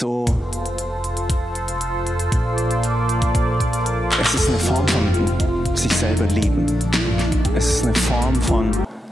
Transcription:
0.27 2.30 F1 medium
0.27 4.33 F4 medium
0.27 4.33 A4 medium
0.27 4.33 C5 medium
0.27 kick loud
0.27 closed hi-hat medium
0.53 closed hi-hat medium
0.66 closed hi-hat medium
0.78 closed hi-hat medium
1.04 closed hi-hat medium
1.17 closed hi-hat medium
1.30 kick loud
1.30 closed hi-hat medium
1.55 closed hi-hat medium
1.68 closed hi-hat medium
1.81 closed hi-hat medium
2.07 closed hi-hat medium
2.19 closed hi-hat medium
2.32 4.35 A#1 medium
2.32 4.35 A#3 medium
2.32 4.35 D5 medium
2.32 kick loud
2.32 closed hi-hat medium
2.58 closed hi-hat medium
2.71 closed hi-hat medium
2.83 closed hi-hat medium
3.09 closed hi-hat medium
3.22 kick loud
3.22 closed hi-hat medium
3.35 kick loud
3.35 closed hi-hat medium
3.60 kick medium
3.60 closed hi-hat medium
3.73 closed hi-hat medium
3.86 closed hi-hat medium
4.12 clap medium
4.12 closed hi-hat medium
4.24 clap medium
4.24 closed hi-hat medium
4.37 6.40 F1 medium
4.37 8.85 A3 medium
4.37 6.40 C4 medium
4.37 6.40 F4 medium
4.37 4.61 A4 loud
4.37 kick loud
4.37 closed hi-hat medium
4.37 crash medium
4.63 5.16 G4 loud
4.63 closed hi-hat medium
4.76 closed hi-hat medium
4.89 snare loud
4.89 closed hi-hat medium
5.01 mid tom medium
5.14 5.39 F4 loud
5.14 closed hi-hat medium
5.27 closed hi-hat medium
5.40 5.88 F4 loud
5.40 kick loud
5.40 closed hi-hat medium
5.65 kick medium
5.65 closed hi-hat medium
5.78 closed hi-hat medium
5.91 6.44 D#4 medium
5.91 snare loud
5.91 closed hi-hat medium
6.17 closed hi-hat medium
6.30 closed hi-hat medium
6.42 8.45 A#1 medium
6.42 8.85 A#3 medium
6.42 8.45 D4 medium
6.42 6.93 D4 loud
6.42 kick loud
6.42 closed hi-hat medium
6.68 closed hi-hat medium
6.81 closed hi-hat medium
6.94 7.41 F4 loud
6.94 snare loud
6.94 closed hi-hat medium
7.06 mid tom medium
7.19 snare soft
7.19 closed hi-hat medium
7.32 kick loud
7.32 closed hi-hat medium
7.45 8.18 A4 medium
7.45 kick loud
7.45 closed hi-hat medium
7.71 kick medium
7.71 closed hi-hat medium
7.83 closed hi-hat medium
7.96 snare loud
7.96 closed hi-hat medium
8.22 closed hi-hat medium
8.22 mid tom medium
8.35 closed hi-hat medium
8.47 8.85 G1 medium
8.47 8.85 G3 medium
8.47 8.71 F4 loud
8.47 kick loud
8.47 closed hi-hat medium
8.73 8.85 G4 loud
8.73 closed hi-hat medium

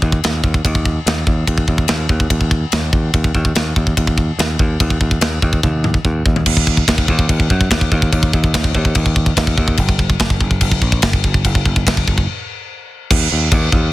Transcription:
0.02 0.19 D#2 medium
0.02 kick medium
0.12 kick medium
0.24 0.40 D#2 medium
0.24 snare loud
0.24 ride bell medium
0.44 0.60 D#2 medium
0.44 kick medium
0.54 kick medium
0.65 0.98 D#2 medium
0.65 kick loud
0.65 ride bell medium
0.75 kick medium
0.85 kick medium
1.06 1.23 D#2 medium
1.06 snare loud
1.06 ride bell medium
1.27 1.43 D#2 medium
1.27 kick medium
1.47 1.64 D#2 medium
1.47 kick loud
1.47 ride bell medium
1.58 kick medium
1.68 1.85 D#2 medium
1.68 kick medium
1.78 kick medium
1.88 2.06 D#2 medium
1.88 snare loud
1.88 ride bell medium
2.09 2.26 D#2 medium
2.09 kick medium
2.20 kick medium
2.30 2.64 D#2 medium
2.30 kick loud
2.30 ride bell medium
2.41 kick medium
2.51 kick medium
2.72 2.89 D#2 medium
2.72 snare loud
2.72 ride bell medium
2.93 3.09 D#2 medium
2.93 kick medium
3.14 3.31 D#2 loud
3.14 kick loud
3.14 ride bell medium
3.24 kick medium
3.35 3.51 D#2 medium
3.35 kick medium
3.45 kick medium
3.55 3.72 D#2 medium
3.55 snare loud
3.55 ride bell medium
3.76 3.93 D#2 medium
3.76 kick medium
3.87 kick medium
3.97 4.30 D#2 medium
3.97 kick loud
3.97 ride bell medium
4.07 kick medium
4.18 kick medium
4.39 4.55 D#2 medium
4.39 snare loud
4.39 ride bell medium
4.59 4.76 D#2 medium
4.59 kick medium
4.80 4.97 D#2 loud
4.80 kick loud
4.80 ride bell medium
4.90 kick medium
5.01 5.18 D#2 medium
5.01 kick medium
5.11 kick medium
5.21 5.38 D#2 medium
5.21 snare loud
5.21 ride bell medium
5.42 5.59 D#2 medium
5.42 kick medium
5.53 kick medium
5.63 5.97 D#2 medium
5.63 kick loud
5.63 high tom medium
5.84 mid tom medium
5.94 kick medium
6.05 6.22 D#2 medium
6.05 kick medium
6.26 6.42 D#2 medium
6.26 kick medium
6.36 floor tom medium
6.46 6.83 D#2 loud
6.46 kick medium
6.46 crash loud
6.46 crash medium
6.57 kick medium
6.67 kick medium
6.77 kick medium
6.88 7.06 D#2 loud
6.88 kick medium
6.88 snare loud
6.88 crash medium
6.98 kick medium
7.08 7.27 D#2 loud
7.08 kick medium
7.19 kick medium
7.29 7.47 D#2 medium
7.29 kick loud
7.29 crash medium
7.40 kick medium
7.50 7.69 F#2 medium
7.50 kick medium
7.61 kick medium
7.70 7.89 D#2 medium
7.70 kick medium
7.70 snare loud
7.70 crash medium
7.81 kick medium
7.92 8.10 D#2 medium
7.92 kick medium
8.02 kick medium
8.12 8.31 D#2 medium
8.12 kick medium
8.12 crash medium
8.23 kick medium
8.33 8.52 D#2 medium
8.33 kick medium
8.44 kick medium
8.54 8.72 D#2 medium
8.54 kick medium
8.54 snare loud
8.54 crash medium
8.64 kick medium
8.75 8.93 D#2 medium
8.75 kick medium
8.85 kick medium
8.95 9.32 D#2 loud
8.95 kick loud
8.95 crash medium
9.06 kick medium
9.16 kick medium
9.26 kick medium
9.37 9.55 D#2 medium
9.37 kick medium
9.37 snare loud
9.37 crash medium
9.47 kick medium
9.57 9.76 D#2 medium
9.57 kick medium
9.68 kick medium
9.77 10.15 F#1 loud
9.77 kick medium
9.77 crash medium
9.89 kick medium
9.99 kick medium
10.10 kick medium
10.20 10.38 F#1 loud
10.20 kick medium
10.20 snare loud
10.20 crash medium
10.30 kick loud
10.41 10.59 F#1 medium
10.41 kick medium
10.51 kick medium
10.61 10.80 F#1 loud
10.61 kick medium
10.61 crash medium
10.71 kick medium
10.82 11.00 A#1 loud
10.82 kick loud
10.92 kick medium
11.02 11.21 F#1 loud
11.02 kick medium
11.02 snare loud
11.02 crash medium
11.13 kick medium
11.24 11.42 F#1 medium
11.24 kick medium
11.34 kick medium
11.45 11.63 F#1 medium
11.45 kick medium
11.45 crash medium
11.55 kick medium
11.65 11.84 F#1 medium
11.65 kick medium
11.76 kick medium
11.87 12.05 F#1 loud
11.87 kick loud
11.87 snare loud
11.87 crash medium
11.97 kick medium
12.08 12.26 F#1 loud
12.08 kick medium
12.18 kick medium
13.11 13.27 D#2 loud
13.11 kick loud
13.11 crash loud
13.11 crash medium
13.32 13.48 D#2 medium
13.52 13.68 D#2 loud
13.52 kick medium
13.52 crash medium
13.72 13.89 D#2 medium
13.72 kick medium

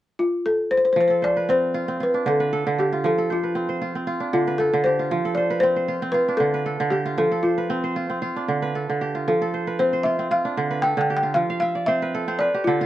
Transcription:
0.19 0.46 F4 medium
0.46 0.72 A4 medium
0.71 0.76 C5 medium
0.77 0.84 C5 medium
0.85 0.92 C5 medium
0.93 2.05 F3 medium
0.93 0.99 C5 medium
1.01 1.07 C5 medium
1.08 2.42 A4 medium
1.08 1.16 C5 medium
1.22 2.46 C5 medium
1.22 1.35 D5 medium
1.37 1.94 B4 medium
1.49 1.88 C4 medium
1.49 2.02 C5 medium
1.74 2.00 F4 medium
1.88 2.46 C4 medium
2.00 2.92 F4 medium
2.00 2.28 B4 medium
2.14 3.82 D4 medium
2.26 2.65 D3 medium
2.26 2.80 A4 medium
2.40 3.36 B4 medium
2.53 3.18 A4 medium
2.67 3.09 D3 medium
2.79 4.20 G4 medium
2.79 3.03 G4 medium
2.93 3.81 F4 medium
3.04 4.12 F3 medium
3.04 3.31 A4 medium
3.18 4.50 A4 medium
3.30 3.79 F4 medium
3.30 3.69 C5 medium
3.44 4.01 B4 medium
3.55 3.95 C4 medium
3.69 4.53 C5 medium
3.82 4.07 F4 medium
3.95 4.53 C4 medium
4.07 4.99 F4 medium
4.20 5.88 D4 medium
4.33 4.72 D3 medium
4.33 4.60 F4 medium
4.47 5.43 B4 medium
4.58 4.85 A4 medium
4.58 5.25 A4 medium
4.73 5.16 D3 medium
4.84 6.27 G4 medium
4.84 5.38 C5 medium
4.99 5.88 F4 medium
5.11 6.20 F3 medium
5.25 6.57 A4 medium
5.35 5.76 C5 medium
5.35 5.47 D5 medium
5.50 6.08 B4 medium
5.60 6.02 C4 medium
5.60 6.15 C5 loud
5.76 6.60 C5 medium
5.88 6.14 F4 medium
6.02 6.60 C4 medium
6.12 7.05 F4 medium
6.12 6.40 B4 medium
6.28 7.96 D4 medium
6.37 6.79 D3 medium
6.37 6.93 A4 medium
6.54 7.50 B4 medium
6.66 7.31 A4 medium
6.80 7.24 D3 medium
6.90 7.16 G4 medium
6.90 8.33 G4 medium
7.06 7.96 F4 medium
7.18 8.28 F3 medium
7.18 7.45 A4 medium
7.32 8.63 A4 medium
7.43 7.92 F4 medium
7.43 7.83 C5 medium
7.58 8.16 B4 medium
7.70 8.09 C4 medium
7.84 8.68 C5 medium
7.96 8.21 F4 medium
8.10 8.68 C4 medium
8.22 9.14 F4 medium
8.36 10.04 D4 medium
8.48 8.88 D3 medium
8.62 9.60 B4 medium
8.75 9.41 A4 medium
8.90 9.32 D3 medium
9.01 10.42 G4 medium
9.15 10.05 F4 medium
9.28 10.36 F3 medium
9.28 9.81 A4 medium
9.42 10.73 A4 medium
9.54 9.93 C5 medium
9.67 10.25 B4 medium
9.79 10.19 C4 medium
9.79 10.06 C5 medium
9.93 10.77 C5 medium
10.03 10.30 F4 medium
10.03 10.31 E5 medium
10.19 10.77 C4 medium
10.31 11.23 F4 medium
10.31 10.85 F5 medium
10.45 12.13 D4 medium
10.57 10.96 D3 medium
10.71 11.94 B4 medium
10.82 12.14 A4 medium
10.82 11.00 G5 loud
10.97 11.41 D3 medium
10.97 11.15 G5 medium
11.10 12.51 G4 medium
11.17 11.35 G5 medium
11.23 11.68 F4 medium
11.34 12.45 F3 medium
11.34 11.59 F5 loud
11.50 12.50 F5 medium
11.60 12.65 E5 medium
11.60 11.88 F5 medium
11.75 12.85 D5 medium
11.86 12.27 C4 medium
11.86 12.28 C5 medium
11.86 12.41 E5 medium
12.02 12.34 B4 medium
12.15 12.67 A4 medium
12.28 12.46 C4 medium
12.28 12.85 C5 medium
12.39 12.85 B4 medium
12.39 12.64 D5 medium
12.54 12.85 G4 medium
12.64 12.85 D3 medium
12.64 12.85 F4 medium
12.64 12.85 A4 medium
12.81 12.85 F4 medium

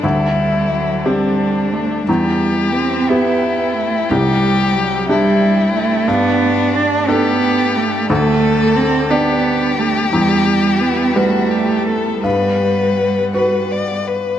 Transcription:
0.00 2.04 D2 soft
0.00 0.72 G3 medium
0.00 2.07 C4 soft
0.00 1.07 E4 medium
0.00 2.03 A4 soft
0.00 2.03 D5 soft
0.71 1.07 F#3 medium
1.05 1.74 G3 medium
1.05 2.03 C4 soft
1.05 2.09 D4 soft
1.05 2.04 G4 soft
1.72 2.05 A3 medium
2.06 4.06 E2 medium
2.06 2.76 G3 medium
2.06 3.11 G4 medium
2.06 4.10 B4 soft
2.06 4.09 E5 soft
2.06 8.10 G5 soft
2.74 3.10 C4 medium
3.09 3.76 B3 medium
3.09 4.06 B3 soft
3.09 4.11 E4 medium
3.09 4.06 G4 soft
3.75 4.10 A3 medium
4.09 6.05 C2 medium
4.09 4.76 G3 medium
4.09 6.08 C4 soft
4.09 5.08 G4 medium
4.09 10.13 D5 soft
4.74 5.09 F#3 medium
5.08 5.73 G3 medium
5.08 6.04 D4 soft
5.08 6.10 E4 medium
5.08 6.05 G4 soft
5.74 6.10 A3 medium
6.08 8.06 G2 medium
6.08 8.10 A3 medium
6.08 6.77 B3 medium
6.08 7.10 D4 medium
6.75 7.09 D4 medium
7.08 7.78 B3 medium
7.08 8.06 D4 medium
7.08 8.09 G4 medium
7.08 8.06 A4 medium
7.76 8.09 A3 medium
8.10 10.09 D2 medium
8.10 14.38 G3 medium
8.10 8.77 A3 medium
8.10 10.14 D4 medium
8.10 9.12 A4 medium
8.76 9.11 C4 loud
9.10 9.80 B3 medium
9.10 10.09 D4 soft
9.10 11.18 G4 medium
9.10 10.09 D5 soft
9.78 10.11 A3 medium
10.12 12.20 E2 medium
10.12 10.82 G3 medium
10.12 14.38 B3 medium
10.12 12.24 E5 soft
10.81 11.17 B3 medium
11.16 12.20 G3 soft
11.16 12.23 A3 medium
11.16 11.52 F#4 medium
11.16 12.21 B4 soft
11.51 11.86 G4 soft
11.87 12.23 A4 medium
12.23 14.38 G2 soft
12.23 14.03 G3 medium
12.23 13.25 B4 medium
12.23 14.38 F#5 soft
13.34 14.38 F#4 soft
13.34 14.38 B4 soft
13.34 13.73 B4 soft
13.71 14.09 D5 medium
14.07 14.38 B4 soft

